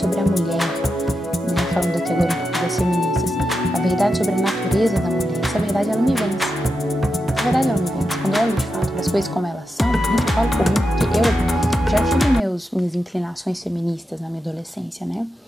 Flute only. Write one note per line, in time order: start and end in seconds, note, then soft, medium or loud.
1.57 2.07 E5 medium
2.05 2.80 F#5 loud
2.78 3.26 A5 loud
3.27 3.77 A5 loud
3.75 4.00 F#5 medium
3.99 4.25 E5 medium
4.23 4.74 F#5 medium
4.73 5.69 E5 medium
9.80 10.29 B5 loud
10.28 10.76 G#5 loud
10.77 11.17 G#5 loud
11.19 11.27 G#5 medium
11.25 11.50 F#5 medium
11.49 12.40 G#5 loud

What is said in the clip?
sobre a mulher, né, falando aqui agora um pouco das feministas, a verdade sobre a natureza da mulher, essa verdade ela me vence. Essa verdade ela me vence. Quando eu olho de fato para as coisas como elas são, gente, eu falo por mim porque eu já tive meus, minhas inclinações feministas na minha adolescência, né?